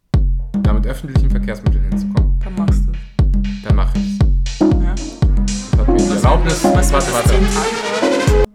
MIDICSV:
0, 0, Header, 1, 5, 480
1, 0, Start_track
1, 0, Tempo, 508475
1, 131, Time_signature, 4, 2, 24, 8
1, 7973, End_track
2, 0, Start_track
2, 0, Title_t, "Soft synth lead"
2, 0, Program_c, 0, 80
2, 7811, Note_on_c, 0, 68, 99
2, 7973, Note_off_c, 0, 68, 0
2, 7973, End_track
3, 0, Start_track
3, 0, Title_t, "Synth stab"
3, 0, Program_c, 1, 62
3, 4347, Note_on_c, 1, 60, 89
3, 4349, Note_on_c, 1, 61, 83
3, 4351, Note_on_c, 1, 63, 81
3, 4353, Note_on_c, 1, 65, 93
3, 4471, Note_off_c, 1, 60, 0
3, 4472, Note_off_c, 1, 61, 0
3, 4473, Note_off_c, 1, 63, 0
3, 4474, Note_off_c, 1, 65, 0
3, 5547, Note_on_c, 1, 60, 81
3, 5549, Note_on_c, 1, 61, 71
3, 5551, Note_on_c, 1, 63, 73
3, 5553, Note_on_c, 1, 65, 88
3, 5671, Note_off_c, 1, 60, 0
3, 5672, Note_off_c, 1, 61, 0
3, 5673, Note_off_c, 1, 63, 0
3, 5674, Note_off_c, 1, 65, 0
3, 6267, Note_on_c, 1, 60, 90
3, 6269, Note_on_c, 1, 61, 80
3, 6271, Note_on_c, 1, 63, 84
3, 6273, Note_on_c, 1, 65, 97
3, 6391, Note_off_c, 1, 60, 0
3, 6392, Note_off_c, 1, 61, 0
3, 6393, Note_off_c, 1, 63, 0
3, 6394, Note_off_c, 1, 65, 0
3, 7568, Note_on_c, 1, 60, 71
3, 7570, Note_on_c, 1, 61, 63
3, 7572, Note_on_c, 1, 63, 65
3, 7574, Note_on_c, 1, 65, 75
3, 7724, Note_off_c, 1, 60, 0
3, 7725, Note_off_c, 1, 61, 0
3, 7726, Note_off_c, 1, 63, 0
3, 7727, Note_off_c, 1, 65, 0
3, 7973, End_track
4, 0, Start_track
4, 0, Title_t, "Riser"
4, 0, Program_c, 2, 103
4, 3971, Note_on_c, 2, 60, 70
4, 7811, Note_off_c, 2, 60, 0
4, 7973, End_track
5, 0, Start_track
5, 0, Title_t, "Drums"
5, 131, Note_on_c, 9, 36, 108
5, 225, Note_off_c, 9, 36, 0
5, 371, Note_on_c, 9, 46, 94
5, 466, Note_off_c, 9, 46, 0
5, 510, Note_on_c, 9, 63, 83
5, 605, Note_off_c, 9, 63, 0
5, 611, Note_on_c, 9, 36, 93
5, 705, Note_off_c, 9, 36, 0
5, 851, Note_on_c, 9, 46, 83
5, 945, Note_off_c, 9, 46, 0
5, 1091, Note_on_c, 9, 36, 110
5, 1185, Note_off_c, 9, 36, 0
5, 1230, Note_on_c, 9, 63, 55
5, 1325, Note_off_c, 9, 63, 0
5, 1331, Note_on_c, 9, 46, 97
5, 1425, Note_off_c, 9, 46, 0
5, 1571, Note_on_c, 9, 36, 92
5, 1665, Note_off_c, 9, 36, 0
5, 1811, Note_on_c, 9, 46, 84
5, 1811, Note_on_c, 9, 63, 85
5, 1906, Note_off_c, 9, 46, 0
5, 1906, Note_off_c, 9, 63, 0
5, 2051, Note_on_c, 9, 36, 110
5, 2145, Note_off_c, 9, 36, 0
5, 2291, Note_on_c, 9, 46, 100
5, 2385, Note_off_c, 9, 46, 0
5, 2430, Note_on_c, 9, 63, 86
5, 2524, Note_off_c, 9, 63, 0
5, 2531, Note_on_c, 9, 36, 101
5, 2625, Note_off_c, 9, 36, 0
5, 2771, Note_on_c, 9, 46, 86
5, 2866, Note_off_c, 9, 46, 0
5, 3011, Note_on_c, 9, 36, 108
5, 3105, Note_off_c, 9, 36, 0
5, 3150, Note_on_c, 9, 63, 61
5, 3245, Note_off_c, 9, 63, 0
5, 3251, Note_on_c, 9, 46, 96
5, 3345, Note_off_c, 9, 46, 0
5, 3491, Note_on_c, 9, 36, 102
5, 3585, Note_off_c, 9, 36, 0
5, 3731, Note_on_c, 9, 46, 85
5, 3731, Note_on_c, 9, 63, 84
5, 3826, Note_off_c, 9, 46, 0
5, 3826, Note_off_c, 9, 63, 0
5, 3971, Note_on_c, 9, 36, 117
5, 4065, Note_off_c, 9, 36, 0
5, 4211, Note_on_c, 9, 46, 104
5, 4306, Note_off_c, 9, 46, 0
5, 4350, Note_on_c, 9, 63, 86
5, 4445, Note_off_c, 9, 63, 0
5, 4451, Note_on_c, 9, 36, 104
5, 4545, Note_off_c, 9, 36, 0
5, 4691, Note_on_c, 9, 46, 86
5, 4786, Note_off_c, 9, 46, 0
5, 4931, Note_on_c, 9, 36, 118
5, 5025, Note_off_c, 9, 36, 0
5, 5070, Note_on_c, 9, 63, 64
5, 5165, Note_off_c, 9, 63, 0
5, 5171, Note_on_c, 9, 46, 103
5, 5266, Note_off_c, 9, 46, 0
5, 5411, Note_on_c, 9, 36, 105
5, 5505, Note_off_c, 9, 36, 0
5, 5651, Note_on_c, 9, 46, 90
5, 5651, Note_on_c, 9, 63, 91
5, 5745, Note_off_c, 9, 63, 0
5, 5746, Note_off_c, 9, 46, 0
5, 5891, Note_on_c, 9, 36, 111
5, 5985, Note_off_c, 9, 36, 0
5, 6131, Note_on_c, 9, 46, 101
5, 6226, Note_off_c, 9, 46, 0
5, 6270, Note_on_c, 9, 63, 85
5, 6365, Note_off_c, 9, 63, 0
5, 6371, Note_on_c, 9, 36, 108
5, 6465, Note_off_c, 9, 36, 0
5, 6611, Note_on_c, 9, 46, 88
5, 6706, Note_off_c, 9, 46, 0
5, 6851, Note_on_c, 9, 36, 115
5, 6945, Note_off_c, 9, 36, 0
5, 6990, Note_on_c, 9, 63, 63
5, 7085, Note_off_c, 9, 63, 0
5, 7091, Note_on_c, 9, 46, 105
5, 7186, Note_off_c, 9, 46, 0
5, 7811, Note_on_c, 9, 36, 117
5, 7811, Note_on_c, 9, 42, 78
5, 7813, Note_on_c, 9, 82, 38
5, 7905, Note_off_c, 9, 36, 0
5, 7906, Note_off_c, 9, 42, 0
5, 7907, Note_off_c, 9, 82, 0
5, 7973, End_track
0, 0, End_of_file